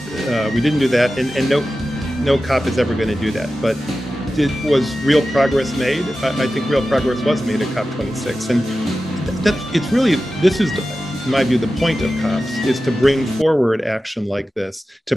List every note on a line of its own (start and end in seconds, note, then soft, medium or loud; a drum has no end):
0.00 0.13 G1 medium
0.00 0.14 G2 medium
0.00 0.14 D3 medium
0.00 1.99 A3 medium
0.00 1.99 B3 medium
0.00 1.99 D4 medium
0.00 1.99 F4 medium
0.00 0.55 A#5 medium
0.15 0.50 G1 medium
0.15 0.51 G2 medium
0.15 0.52 E3 loud
0.15 snare loud
0.15 open hi-hat medium
0.56 0.75 G1 medium
0.56 0.76 G2 medium
0.56 0.76 E3 medium
0.56 0.77 G5 medium
0.56 kick medium
0.56 open hi-hat medium
0.77 1.13 G1 medium
0.77 1.14 G2 medium
0.77 1.14 D3 medium
0.77 0.98 F5 loud
0.77 open hi-hat medium
1.00 1.19 F5 loud
1.17 1.36 G1 loud
1.17 1.37 G2 medium
1.17 1.37 D3 medium
1.17 2.39 G5 medium
1.17 open hi-hat soft
1.38 1.74 D2 medium
1.38 1.76 G2 medium
1.38 1.76 E3 medium
1.38 snare loud
1.38 open hi-hat medium
1.79 1.99 D2 loud
1.79 2.00 G2 medium
1.79 2.00 E3 medium
1.79 kick medium
1.79 open hi-hat medium
2.01 2.37 E2 loud
2.01 2.38 G2 medium
2.01 2.38 D3 medium
2.01 4.47 B3 medium
2.01 4.47 D4 medium
2.01 4.47 F4 medium
2.01 4.47 A4 medium
2.01 kick loud
2.01 open hi-hat medium
2.40 2.60 E2 medium
2.40 2.62 G2 medium
2.40 2.62 D3 medium
2.40 open hi-hat soft
2.62 2.98 F2 medium
2.62 3.00 G2 medium
2.62 3.00 E3 medium
2.62 snare loud
2.62 open hi-hat medium
3.03 3.23 F2 medium
3.03 3.24 G2 medium
3.03 3.24 E3 medium
3.03 kick medium
3.03 open hi-hat medium
3.24 3.79 D2 medium
3.24 3.62 G2 medium
3.24 3.62 D3 medium
3.24 open hi-hat medium
3.66 3.86 G2 medium
3.66 3.86 D3 medium
3.66 open hi-hat soft
3.87 4.23 B1 medium
3.87 4.24 G2 medium
3.87 4.24 E3 medium
3.87 snare loud
3.87 open hi-hat medium
4.27 4.47 B1 medium
4.27 4.47 G2 medium
4.27 4.47 E3 medium
4.27 kick medium
4.27 open hi-hat medium
4.49 4.84 D2 medium
4.49 4.85 D3 medium
4.49 6.96 A3 medium
4.49 4.86 A3 medium
4.49 6.96 C4 medium
4.49 6.96 E4 medium
4.49 6.96 F#4 medium
4.49 4.68 D6 loud
4.49 kick loud
4.49 open hi-hat medium
4.69 5.50 A#5 loud
4.89 5.09 D2 medium
4.89 5.09 D3 medium
4.89 5.09 A3 medium
4.89 open hi-hat medium
5.11 5.47 D2 medium
5.11 5.47 D3 medium
5.11 5.48 B3 medium
5.11 snare loud
5.11 open hi-hat medium
5.51 5.71 D2 medium
5.51 5.71 D3 medium
5.51 5.72 B3 medium
5.51 5.72 F5 medium
5.51 kick medium
5.51 open hi-hat medium
5.73 6.09 D2 medium
5.73 6.10 D3 medium
5.73 6.10 A3 medium
5.73 5.93 F5 medium
5.73 open hi-hat medium
5.94 6.14 F5 loud
6.13 6.34 D2 medium
6.13 6.33 D3 medium
6.13 6.34 A3 medium
6.13 7.37 D5 medium
6.13 snare soft
6.13 open hi-hat medium
6.36 6.71 A2 medium
6.36 6.72 D3 medium
6.36 6.72 B3 medium
6.36 snare loud
6.36 open hi-hat medium
6.76 6.95 A2 medium
6.76 6.96 D3 medium
6.76 6.96 B3 medium
6.76 kick medium
6.76 open hi-hat medium
6.97 7.34 B2 loud
6.97 7.35 D3 medium
6.97 9.46 A3 medium
6.97 7.35 A3 medium
6.97 9.46 E4 medium
6.97 9.46 F#4 medium
6.97 9.46 C5 medium
6.97 kick loud
6.97 open hi-hat medium
7.38 7.58 B2 medium
7.38 7.58 D3 medium
7.38 7.59 A3 medium
7.38 open hi-hat medium
7.60 7.97 C3 medium
7.60 7.97 D3 medium
7.60 7.97 B3 medium
7.60 snare medium
7.60 open hi-hat medium
8.01 8.20 C3 medium
8.01 8.21 D3 medium
8.01 8.21 B3 medium
8.01 kick medium
8.01 open hi-hat medium
8.23 8.78 A2 medium
8.23 8.59 D3 medium
8.23 8.60 A3 medium
8.23 open hi-hat medium
8.64 8.84 D3 medium
8.64 8.84 A3 medium
8.64 snare soft
8.64 open hi-hat medium
8.85 9.21 F#2 medium
8.85 9.22 D3 medium
8.85 9.22 B3 medium
8.85 snare loud
8.85 open hi-hat medium
9.26 9.46 F#2 loud
9.26 9.47 D3 medium
9.26 9.47 B3 medium
9.26 kick medium
9.26 open hi-hat medium
9.48 9.84 G1 loud
9.48 9.85 G2 medium
9.48 9.86 D3 medium
9.48 11.97 A3 medium
9.48 11.98 B3 medium
9.48 11.97 D4 medium
9.48 11.98 F4 medium
9.48 9.69 D5 loud
9.48 kick loud
9.48 open hi-hat medium
9.68 9.88 F5 medium
9.88 10.08 G1 medium
9.88 10.09 G2 medium
9.88 10.09 D3 medium
9.88 10.10 G5 medium
9.88 open hi-hat medium
10.10 10.47 G1 loud
10.10 10.48 G2 medium
10.10 10.48 E3 loud
10.10 10.31 F5 medium
10.10 snare loud
10.10 open hi-hat medium
10.32 10.52 G5 medium
10.51 10.71 G1 loud
10.51 10.72 G2 medium
10.51 10.72 E3 medium
10.51 10.73 A#5 medium
10.51 kick medium
10.51 open hi-hat medium
10.72 11.09 G1 medium
10.72 11.10 G2 medium
10.72 11.10 D3 medium
10.72 11.36 F5 loud
10.72 open hi-hat medium
11.14 11.34 G1 medium
11.14 11.34 G2 medium
11.14 11.35 D3 medium
11.14 snare soft
11.14 open hi-hat medium
11.36 11.72 D2 medium
11.36 11.73 G2 medium
11.36 11.73 E3 medium
11.36 snare loud
11.36 open hi-hat medium
11.77 11.97 D2 loud
11.77 11.98 G2 medium
11.77 11.98 E3 medium
11.77 11.91 D6 medium
11.77 kick medium
11.77 open hi-hat medium
11.91 11.99 C6 medium
11.99 12.35 D2 loud
11.99 12.36 D3 medium
11.99 13.42 A3 medium
11.99 12.36 A3 medium
11.99 13.42 D4 medium
11.99 13.42 E4 medium
11.99 13.42 F#4 medium
11.99 12.09 D6 loud
11.99 kick loud
11.99 open hi-hat medium
12.09 12.19 C6 medium
12.19 12.37 A#5 loud
12.30 12.36 F5 medium
12.39 12.60 B2 medium
12.39 12.61 D3 medium
12.39 12.61 A3 medium
12.39 12.60 A#5 medium
12.39 open hi-hat soft
12.62 12.98 C3 medium
12.62 12.99 D3 medium
12.62 12.99 B3 medium
12.62 13.02 A5 loud
12.62 snare medium
12.62 open hi-hat medium
13.03 13.23 C3 medium
13.03 13.23 D3 medium
13.03 13.24 B3 medium
13.03 kick medium
13.03 open hi-hat medium
13.26 13.42 A2 medium
13.26 13.42 D3 medium
13.26 13.42 A3 medium
13.26 open hi-hat medium